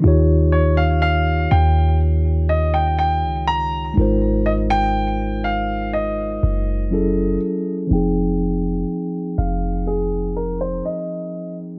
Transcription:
<<
  \new Staff \with { instrumentName = "Grand piano" } { \time 4/4 \key f \minor \tempo 4 = 61 r8 des''16 f''16 f''8 g''8 r8 ees''16 g''16 g''8 bes''8 | r8 ees''16 g''8. f''8 ees''4. r8 | r4. f''8 aes'8 bes'16 c''16 ees''8. r16 | }
  \new Staff \with { instrumentName = "Tine electric piano" } { \time 4/4 \key f \minor <ees ees' f' g' des''>1 | <aes ees' f' bes' c''>2. <ges des' fes' aes' a'>4 | <f c' ees' aes' g''>1 | }
  \new Staff \with { instrumentName = "808-style bass" } { \clef bass \time 4/4 \key f \minor ees,4. ees,4.~ ees,16 des,8. | aes,,2~ aes,,8 ges,,4 r8 | f,,4 r8 f,,4. r4 | }
>>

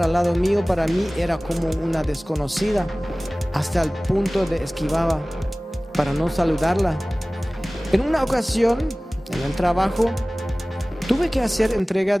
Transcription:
<<
  \new Staff \with { instrumentName = "Brass ensemble" } { \time 4/4 \key f \minor \tempo 4 = 142 <aes f' c''>4.~ <aes f' c''>16 <aes f' c''>2~ <aes f' c''>16~ | <aes f' c''>4.~ <aes f' c''>16 <aes f' c''>2~ <aes f' c''>16~ | <aes f' c''>4.~ <aes f' c''>16 <aes f' c''>2~ <aes f' c''>16~ | <aes f' c''>4.~ <aes f' c''>16 <aes f' c''>2~ <aes f' c''>16~ |
<aes f' c''>4.~ <aes f' c''>16 <aes f' c''>2~ <aes f' c''>16~ | <aes f' c''>4.~ <aes f' c''>16 <aes f' c''>2~ <aes f' c''>16~ | <aes f' c''>4.~ <aes f' c''>16 <aes f' c''>2~ <aes f' c''>16 | }
  \new Staff \with { instrumentName = "String section" } { \time 4/4 \key f \minor << { bes1 | c'1~ | c'1 | bes1~ |
bes1 | c'1~ | c'1 | } \\ { <f aes>1~ | <f aes>1~ | <f aes>1~ | <f aes>1~ |
<f aes>1~ | <f aes>1~ | <f aes>1 | } >> }
  \new Staff \with { instrumentName = "Wobble bass" } { \clef bass \time 4/4 \key f \minor r2 r16 c,4 f,,8. | f,,4 r2 r16 f,,8 r16 | r4. r16 f,,4 f,,8 f,,8 f,,16 | f,,4 r2 r16 f,,8 r16 |
r2 r16 aes,,4 r8. | f,,4 r2 r16 f,,8 r16 | r4. r16 f,,4 f,,8 f,,8 f,,16 | }
  \new Staff \with { instrumentName = "Wobble bass" } { \clef bass \time 4/4 \key f \minor f,4.~ f,16 f,,8 r4. r16 | r2 ees,,16 f,,8 f,,8 r8 f,16~ | f,4.~ f,16 r2 r16 | r2 ees,,16 f,,8 f,,8 r8 f,16~ |
f,4.~ f,16 f,,8 r4 ees,,8 r16 | r2 ees,,16 f,,8 f,,8 r8 f,16~ | f,4.~ f,16 r2 r16 | }
  \new DrumStaff \with { instrumentName = "Drums" } \drummode { \time 4/4 <hh bd>8 hh16 bd16 hh8 <hho bd>8 <hh sn>8 <hh sn>16 bd16 r16 hh16 hho32 hh32 hh16 | <hh bd>8 hh16 bd16 hh8 <hh bd>8 <hh sn>8 hh8 r8 hho32 hh16. | <hh bd>8 hh16 bd16 hh8 <hh bd>8 <hh sn>8 hh16 bd16 r8 hho32 hh16. | <hh bd>8 hh16 bd16 hh8 <hh bd>8 <hh sn>8 hh8 r8 hho32 hh16. |
<hh bd>8 hh16 bd16 hh8 <hh bd>8 <hh sn>8 <hh sn>16 bd16 r8 hho32 hh16. | <hh bd>8 hh16 bd16 hh8 <hh bd>8 <hh sn>8 hh8 r8 hho32 hh16. | <hh bd>8 hh16 bd16 hh8 <hh bd>8 <hh sn>8 hh16 bd16 r8 hho32 hh16. | }
>>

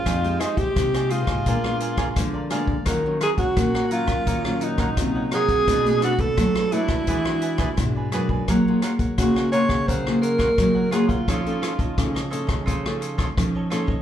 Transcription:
<<
  \new Staff \with { instrumentName = "Cavaquinho" } { \time 4/4 \key f \phrygian \tempo 4 = 86 <f' aes' c'' ees''>8 <f' aes' c'' ees''>16 <c'' ees''>8 <aes' c'' ees''>16 <f' aes' c'' ees''>16 <aes' c'' ees''>16 <aes' bes' d'' f''>8 <aes' bes' d'' f''>16 <aes' bes' d'' f''>16 r16 <bes' d'' f''>16 <aes' bes' d'' f''>16 <bes' d'' f''>16 | <ees' bes' des'' ges''>8 <ees' bes' des'' ges''>16 <bes' des'' ges''>8 <bes' des'' ges''>16 <ees' bes' des'' ges''>16 <bes' des'' ges''>16 <ees' bes' des''>8 <ees' bes' des'' ges''>16 <ees' bes' des'' ges''>16 r16 <bes' des'' ges''>16 <ees' bes' des'' ges''>16 <bes' des'' ges''>16 | <d' b' d''>8 <d' a' b' d''>16 <a' b' d''>8 <a' b' d''>16 <d' a' b' d''>16 <a' b' d''>16 <e' gis' b' d''>8 <e' gis' b' d''>16 <e' gis' b' d''>16 r16 <gis' b' d''>16 <e' gis' b' d''>16 <gis' b' d''>16 | <bes' des'' ges''>8 <f' bes' des'' ges''>16 <bes' des'' ges''>8 <bes' des'' ges''>16 <f' bes' des'' ges''>16 <bes' des'' ges''>16 <bes' ges''>8 <f' bes' des'' ges''>16 <f' bes' des'' ges''>16 r16 <bes' des'' ges''>16 <f' bes' des'' ges''>16 <bes' des'' ges''>16 |
<f' a' cis'' ees''>8 <f' a' cis'' ees''>16 <a' cis'' ees''>8 <a' cis'' ees''>16 <f' a' cis'' ees''>16 <a' cis'' ees''>16 <f' a' cis'' ees''>8 <f' a' cis'' ees''>16 <f' a' cis'' ees''>16 r16 <a' cis'' ees''>16 <f' a' cis'' ees''>16 <a' cis'' ees''>16 | }
  \new Staff \with { instrumentName = "Alto saxophone" } { \time 4/4 \key f \phrygian f'8 ees'16 g'8. f'2 r8 | r8 aes'16 ges'8. f'4 ees'4 aes'8~ | aes'8 fis'16 a'8. e'2 r8 | r4 ges'8 des''8 c''8 bes'4 aes'16 f'16~ |
f'4.~ f'16 r2 r16 | }
  \new Staff \with { instrumentName = "Nylon-string guitar" } { \time 4/4 \key f \phrygian << { <aes ees' g'>16 <aes ees' g'>8. <aes ees' g'>8 <aes ees' g'>8 <aes ces' d'>16 <aes ces' d'>8. <aes ces' d'>16 r16 <aes ces' d'>16 r16 | <ges des' f'>16 <ges des' f'>8. <ges des' f'>16 r16 <ges des' f'>8. <ges des' f'>8. <ges des' f'>8 <ges f'>8 | <a d' fis'>16 <a d' fis'>8. <a d' fis'>8 <a d' fis'>8 <gis d' fis'>16 <gis d' fis'>8. <gis d' fis'>8 <gis d' fis'>8 | <bes f' aes'>16 <bes f' aes'>8. <bes f' aes'>8 <bes f' aes'>8 r16 <bes f' aes'>8. <bes f' aes'>16 r16 <bes f' aes'>16 r16 |
<cis' ees' a'>16 <cis' ees' a'>8. <cis' ees' a'>16 r16 <cis' ees' a'>8 r16 <cis' ees' a'>8. <cis' ees' a'>8 <cis' ees' a'>16 r16 | } \\ { f4 c4 bes,4 f4 | ees4 bes,4 ees4 bes,4 | b,4 fis4 e4 b,4 | ges4 des4 ges4 des4 |
f4 f4 f4 f4 | } >> }
  \new Staff \with { instrumentName = "Nylon-string guitar" } { \clef bass \time 4/4 \key f \phrygian f,8 r8 c8. aes,16 bes,4 d4 | ees8 r8 bes,8. bes,16 bes,4 c4 | b,8 r8 fis8. d16 e4 gis,8 fis,8 | ges8 r8 des8. des16 des4 ges4 |
f8 r8 cis8. cis16 cis4 f4 | }
  \new DrumStaff \with { instrumentName = "Drums" } \drummode { \time 4/4 <hh bd ss>16 hh16 <hh ss>16 <hh bd>16 <hh bd ss>16 <hh ss>16 hh16 <hh bd ss>16 <hh bd>16 ss16 hh16 <hh bd ss>16 <hh bd ss>8 <hh ss>16 bd16 | <hh bd ss>8 <hh ss>16 <hh bd>16 <hh bd ss>16 ss16 hh16 <hh bd ss>16 <hh bd>16 ss16 hh16 <hh bd ss>16 <hh bd ss>8 <hh ss>16 <hh bd>16 | <hh bd ss>16 hh16 <hh ss>16 <hh bd>16 <hh bd ss>16 <hh ss>16 hh16 <hh bd ss>16 <hh bd>16 ss16 hh16 <hh bd ss>16 <hh bd ss>8 <hh ss>16 bd16 | <hh bd ss>8 <hh ss>16 <hh bd>16 <hh bd ss>16 ss16 hh16 <hh bd ss>16 <hh bd>16 ss16 hh16 <hh bd ss>16 <hh bd ss>8 <hh ss>16 <hh bd>16 |
<hh bd ss>16 hh16 <hh ss>16 <hh bd>16 <hh bd ss>16 <hh ss>16 hh16 <hh bd ss>16 <hh bd>16 ss16 hh16 <hh bd ss>16 <hh bd ss>8 <hh ss>16 bd16 | }
>>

